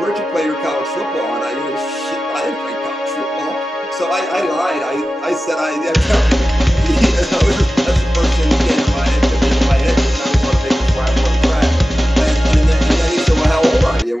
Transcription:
0.00 5.91 C#4 medium
0.00 5.91 D#4 medium
0.00 5.91 G#4 medium
0.00 5.91 A#4 medium
0.10 5.93 C#5 medium
5.95 6.40 A#1 loud
5.95 14.02 C#4 medium
5.95 14.02 D#4 medium
5.95 14.02 G#4 medium
5.95 11.78 C5 medium
5.95 kick loud
5.95 crash medium
5.95 ride medium
5.95 sub drop medium
6.04 snare soft
6.13 snare soft
6.13 ride medium
6.23 ride soft
6.31 snare loud
6.31 ride loud
6.40 6.49 A#1 medium
6.40 snare soft
6.49 7.21 A#1 medium
6.49 ride medium
6.60 snare soft
6.67 kick loud
6.67 ride medium
6.77 kick medium
6.86 ride medium
6.96 snare soft
7.04 snare loud
7.04 open hi-hat medium
7.23 ride medium
7.32 snare soft
7.40 kick loud
7.40 ride medium
7.50 snare medium
7.60 kick medium
7.60 ride medium
7.69 ride soft
7.77 snare loud
7.77 ride medium
7.87 7.95 A#1 medium
7.87 snare soft
7.96 8.68 A#1 medium
7.96 kick medium
7.96 ride medium
8.15 ride loud
8.23 snare soft
8.32 ride medium
8.43 ride soft
8.51 snare loud
8.51 ride medium
8.60 snare loud
8.60 ride medium
8.69 snare loud
8.69 ride medium
8.78 snare loud
8.78 ride medium
8.87 9.32 A#1 loud
8.87 kick loud
8.87 ride medium
8.97 snare soft
9.06 snare soft
9.06 ride medium
9.15 ride soft
9.23 snare loud
9.23 ride loud
9.33 9.41 A#1 medium
9.33 snare soft
9.42 10.14 A#1 medium
9.42 snare loud
9.42 ride medium
9.51 snare loud
9.51 ride medium
9.61 snare loud
9.61 ride medium
9.71 kick loud
9.79 ride medium
9.88 snare soft
9.97 snare loud
9.97 open hi-hat medium
10.15 ride medium
10.25 snare soft
10.34 kick loud
10.34 ride medium
10.43 snare medium
10.52 kick medium
10.52 ride medium
10.61 ride soft
10.70 snare loud
10.70 ride medium
10.79 10.88 A#1 medium
10.79 snare soft
10.88 11.54 A#1 medium
10.88 kick loud
10.88 ride medium
11.07 ride medium
11.16 snare soft
11.25 ride medium
11.34 ride soft
11.43 snare loud
11.43 ride medium
11.53 11.63 G#1 loud
11.53 ride soft
11.61 11.78 D#2 loud
11.61 snare loud
11.61 ride medium
11.71 snare soft
11.80 12.25 A#1 loud
11.80 14.02 F5 medium
11.80 kick loud
11.80 ride medium
11.90 snare soft
11.98 snare soft
11.98 ride medium
12.08 ride soft
12.16 snare loud
12.16 ride medium
12.26 12.34 A#1 loud
12.26 snare medium
12.35 13.07 A#1 medium
12.35 ride medium
12.45 snare soft
12.53 kick loud
12.53 ride medium
12.63 kick medium
12.72 ride medium
12.81 snare medium
12.90 snare loud
12.90 open hi-hat medium
13.08 ride medium
13.17 snare soft
13.27 kick loud
13.27 ride medium
13.36 snare medium
13.44 kick medium
13.44 ride medium
13.54 ride soft
13.63 snare loud
13.63 ride medium
13.72 13.80 A#1 medium
13.72 snare soft
13.81 14.02 A#1 medium
13.81 kick medium
13.81 ride medium

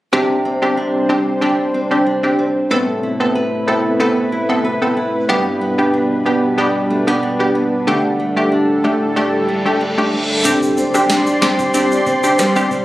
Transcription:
0.13 2.71 C3 medium
0.13 5.25 C3 medium
0.13 2.68 G3 medium
0.13 0.58 C4 medium
0.13 0.58 D4 medium
0.13 2.68 D4 medium
0.13 0.58 G4 loud
0.13 2.68 C5 medium
0.45 1.09 C4 medium
0.62 1.06 C4 medium
0.62 1.06 D4 medium
0.62 1.06 G4 medium
0.77 1.41 D4 medium
1.09 1.39 C4 medium
1.09 1.74 C4 medium
1.09 1.39 D4 medium
1.09 1.40 G4 medium
1.41 1.87 C4 medium
1.41 1.87 D4 medium
1.41 2.05 D4 medium
1.41 1.87 G4 medium
1.74 2.38 C4 medium
1.91 2.08 C4 medium
1.91 2.09 D4 medium
1.91 2.09 G4 medium
2.06 2.78 D4 medium
2.23 2.41 C4 medium
2.23 2.41 D4 medium
2.23 2.41 G4 medium
2.39 3.38 C4 medium
2.71 5.29 A2 medium
2.71 5.27 A3 medium
2.71 3.16 B3 medium
2.71 3.16 C4 medium
2.71 5.27 E4 medium
2.71 3.16 A4 loud
2.71 7.83 B4 medium
3.03 3.66 E4 medium
3.20 3.64 B3 medium
3.20 3.64 C4 medium
3.20 3.64 A4 medium
3.35 3.99 B4 medium
3.67 3.97 B3 medium
3.67 3.98 C4 medium
3.67 4.31 E4 medium
3.67 3.98 A4 medium
4.00 4.45 B3 medium
4.00 4.45 C4 medium
4.00 4.45 A4 loud
4.00 4.64 B4 medium
4.32 4.96 E4 medium
4.49 4.66 B3 medium
4.49 4.67 C4 medium
4.49 4.67 A4 medium
4.64 6.93 B4 medium
4.82 4.99 B3 medium
4.82 4.99 C4 medium
4.82 4.99 A4 medium
4.97 5.36 E4 medium
5.29 7.87 G2 medium
5.29 7.85 B2 medium
5.29 7.85 G3 medium
5.29 5.74 B3 loud
5.29 5.74 D4 medium
5.29 10.41 D4 medium
5.29 5.75 G4 loud
5.61 6.25 B3 medium
5.78 6.22 B3 medium
5.78 6.22 D4 medium
5.78 6.22 G4 medium
5.94 6.58 D4 medium
6.26 6.56 B3 medium
6.26 6.90 B3 medium
6.26 6.56 D4 medium
6.26 6.56 G4 medium
6.58 7.03 B3 medium
6.58 7.03 D4 medium
6.58 7.22 D4 medium
6.58 7.03 G4 loud
6.90 7.08 A3 medium
7.07 7.25 B3 medium
7.07 7.54 B3 soft
7.07 7.25 D4 medium
7.07 7.25 G4 medium
7.23 8.51 D4 medium
7.39 7.57 B3 medium
7.39 7.57 D4 medium
7.39 7.57 G4 medium
7.55 7.94 B3 medium
7.87 10.43 A2 medium
7.87 10.81 D3 medium
7.87 10.43 G3 medium
7.87 8.32 A3 medium
7.87 8.33 D4 medium
7.87 8.33 G4 loud
7.87 10.43 A4 medium
8.20 8.83 A3 medium
8.36 8.80 A3 medium
8.36 8.80 D4 medium
8.36 8.81 G4 medium
8.52 9.16 D4 medium
8.84 9.47 A3 medium
8.84 9.14 A3 medium
8.84 9.14 D4 medium
8.84 9.14 G4 medium
9.16 9.61 A3 medium
9.16 9.80 D4 medium
9.16 9.62 D4 medium
9.16 9.62 G4 loud
9.16 reverse cymbal medium
9.48 10.12 A3 medium
9.65 9.83 A3 medium
9.65 9.83 D4 medium
9.65 9.83 G4 medium
9.81 10.81 D4 medium
9.98 10.15 A3 medium
9.98 10.15 D4 medium
9.98 10.15 G4 medium
10.13 10.52 A3 medium
10.45 10.84 C2 loud
10.45 10.90 C4 medium
10.45 10.90 D4 medium
10.45 10.91 G4 loud
10.45 12.84 G4 medium
10.45 12.84 D5 medium
10.45 12.84 C6 medium
10.45 kick loud
10.45 closed hi-hat medium
10.45 shaker loud
10.62 shaker soft
10.78 11.42 C4 medium
10.78 shaker medium
10.94 11.32 B1 medium
10.94 11.38 C4 medium
10.94 11.38 D4 medium
10.94 11.39 G4 medium
10.94 shaker medium
11.10 11.73 D4 medium
11.10 snare loud
11.10 closed hi-hat medium
11.10 shaker medium
11.27 shaker medium
11.42 11.68 C2 loud
11.42 11.72 C4 medium
11.42 12.06 C4 medium
11.42 11.72 D4 medium
11.42 11.72 G4 medium
11.42 snare loud
11.42 shaker soft
11.59 kick loud
11.59 shaker medium
11.74 12.00 C2 loud
11.74 12.19 C4 medium
11.74 12.84 D4 medium
11.74 12.20 D4 medium
11.74 12.20 G4 loud
11.74 closed hi-hat medium
11.74 shaker medium
11.92 shaker medium
12.06 12.71 C4 medium
12.06 kick medium
12.06 shaker medium
12.23 12.41 C4 medium
12.23 12.41 D4 medium
12.23 12.41 G4 medium
12.23 shaker medium
12.39 12.84 G3 medium
12.39 cross-stick loud
12.39 snare medium
12.39 closed hi-hat medium
12.39 shaker medium
12.56 12.73 C4 medium
12.56 12.73 D4 medium
12.56 12.73 G4 medium
12.56 shaker medium
12.71 12.84 E1 medium
12.71 12.84 C4 medium
12.71 kick loud
12.71 shaker medium

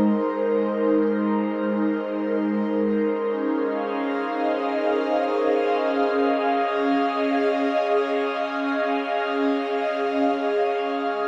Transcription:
0.00 2.85 G#3 medium
0.00 5.24 D#4 medium
0.00 6.14 A#4 medium
0.00 6.16 C5 medium
2.84 11.12 C#4 medium
3.13 11.28 G#4 medium
3.30 11.28 F5 medium
3.45 11.28 D#5 medium
11.11 11.28 G#3 medium
11.11 11.28 G#4 medium
11.11 11.28 G#6 medium

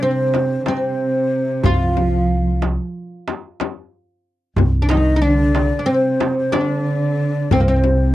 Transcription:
0.00 0.59 C3 medium
0.00 0.67 C4 medium
0.00 0.66 C5 medium
0.34 darbuka tek medium
0.34 frame drum medium
0.60 0.67 D3 soft
0.66 1.65 C3 medium
0.66 1.61 C4 medium
0.66 1.68 C5 medium
0.66 darbuka tek medium
0.66 frame drum medium
1.63 2.75 C2 loud
1.63 2.63 F3 medium
1.63 2.59 F4 loud
1.63 2.63 F5 medium
1.63 darbuka dum medium
1.63 frame drum medium
1.97 frame drum medium
2.62 darbuka tek medium
2.62 frame drum medium
3.28 darbuka tek medium
3.28 frame drum medium
3.60 darbuka tek medium
3.60 frame drum medium
4.56 5.68 C2 loud
4.56 darbuka dum medium
4.56 frame drum medium
4.82 4.88 D4 medium
4.89 5.21 D#3 medium
4.89 5.15 D#4 medium
4.89 5.25 D#5 medium
4.89 darbuka tek medium
4.89 frame drum medium
5.16 5.21 D#4 medium
5.22 5.35 D#3 medium
5.22 5.78 D4 medium
5.22 5.91 D5 loud
5.35 5.84 D3 medium
5.55 darbuka tek medium
5.55 frame drum medium
5.79 5.87 D4 medium
5.86 6.54 C3 medium
5.86 6.48 C4 medium
5.86 6.38 C5 medium
6.20 darbuka tek medium
6.20 frame drum medium
6.38 6.57 C5 medium
6.52 7.52 D3 medium
6.52 7.52 D4 medium
6.52 7.52 D5 medium
6.52 darbuka tek medium
6.52 frame drum medium
7.51 8.14 C2 loud
7.51 7.64 C3 medium
7.51 7.59 C4 medium
7.51 7.66 C5 medium
7.51 frame drum medium
7.51 darbuka dum medium
7.60 7.66 A#3 medium
7.65 8.14 C3 medium
7.65 8.14 C4 medium
7.65 8.14 C5 medium
7.84 frame drum medium

